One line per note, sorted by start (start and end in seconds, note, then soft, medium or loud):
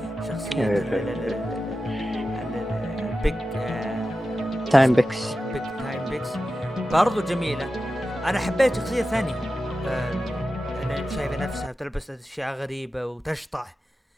0.00 5.75 A1 medium
0.00 5.78 A2 medium
0.00 5.78 A3 medium
0.00 0.10 A3 medium
0.00 7.97 C#4 medium
0.00 11.67 A4 medium
0.00 11.67 B4 medium
0.00 0.17 E5 loud
0.17 0.24 A2 loud
0.17 0.75 D#5 loud
0.31 0.35 E3 loud
0.45 0.55 G#3 loud
0.59 0.66 A2 medium
0.73 0.83 E3 medium
0.73 0.90 B4 medium
0.87 0.94 A3 medium
0.87 1.32 C#5 loud
1.01 1.08 A2 loud
1.15 1.19 E3 loud
1.29 1.40 G#3 loud
1.29 1.46 E5 loud
1.43 1.50 A2 medium
1.43 1.74 F#5 medium
1.57 1.68 E3 medium
1.71 1.78 A3 medium
1.71 2.16 G#5 loud
1.85 1.92 A2 loud
1.99 2.04 E3 loud
2.13 2.24 G#3 loud
2.13 2.42 F#5 medium
2.27 2.34 A2 medium
2.42 2.52 E3 medium
2.42 2.80 E5 medium
2.56 2.62 A3 medium
2.70 2.76 A2 loud
2.80 2.88 E3 loud
2.80 2.98 D#5 medium
2.98 3.08 G#3 medium
2.98 3.13 D#5 medium
3.12 3.19 A2 medium
3.12 3.53 F#5 loud
3.26 3.36 E3 medium
3.40 3.47 A3 medium
3.54 3.61 A2 loud
3.54 4.06 E5 medium
3.68 3.72 E3 loud
3.82 3.92 G#3 loud
3.96 4.03 A2 medium
4.10 4.20 E3 medium
4.24 4.31 A3 medium
4.38 4.45 A2 loud
4.38 4.64 D#5 medium
4.52 4.56 E3 loud
4.66 4.76 G#3 loud
4.66 5.24 C#5 loud
4.80 4.87 A2 medium
4.94 4.98 A3 medium
5.08 5.18 A2 medium
5.22 5.29 A2 medium
5.22 5.38 D#5 loud
5.36 5.40 A3 medium
5.36 5.80 F#5 loud
5.50 5.60 E3 medium
5.64 5.68 A3 loud
5.78 11.67 B1 medium
5.78 5.85 B2 loud
5.78 11.67 B2 medium
5.78 5.94 E5 loud
5.92 5.96 F#3 loud
5.92 6.36 D#5 loud
5.99 11.67 F#3 medium
6.06 11.67 D#3 medium
6.06 6.16 A3 loud
6.20 6.27 B2 medium
6.34 6.44 F#3 medium
6.34 6.50 C#5 loud
6.48 6.55 B3 medium
6.48 6.90 D#5 loud
6.62 6.69 B2 loud
6.76 6.80 F#3 loud
6.90 7.00 A3 loud
6.90 7.48 C#5 loud
7.04 7.11 B2 medium
7.18 7.28 F#3 medium
7.32 7.39 B3 medium
7.46 7.53 B2 loud
7.46 7.62 D#5 loud
7.60 7.64 F#3 loud
7.60 8.04 G#5 loud
7.74 7.84 A3 loud
7.88 7.95 B2 medium
8.02 8.12 F#3 medium
8.02 8.18 F#5 loud
8.16 8.23 B3 medium
8.16 8.60 E5 loud
8.30 8.37 B2 loud
8.44 8.48 F#3 loud
8.58 8.68 A3 loud
8.58 8.74 D#5 loud
8.72 8.79 B2 medium
8.72 9.14 E5 loud
8.86 8.97 F#3 medium
9.01 9.07 B3 medium
9.14 9.21 B2 loud
9.14 9.72 D#5 loud
9.29 9.33 F#3 loud
9.43 9.53 A3 loud
9.56 9.63 B2 medium
9.70 9.81 F#3 medium
9.70 9.84 B4 medium
9.84 9.91 B3 medium
9.84 10.28 C#5 loud
9.98 10.05 B2 loud
10.13 10.17 F#3 loud
10.26 10.37 A3 loud
10.26 10.40 D#5 loud
10.41 10.47 B2 medium
10.41 11.04 E5 loud
10.55 10.65 F#3 medium
10.69 10.75 B3 medium
10.83 10.90 B2 loud
10.97 11.01 F#3 loud
11.04 11.41 D#5 loud
11.11 11.21 A3 loud
11.25 11.32 B2 medium
11.39 11.49 F#3 medium
11.39 11.67 F#5 loud
11.53 11.60 B3 medium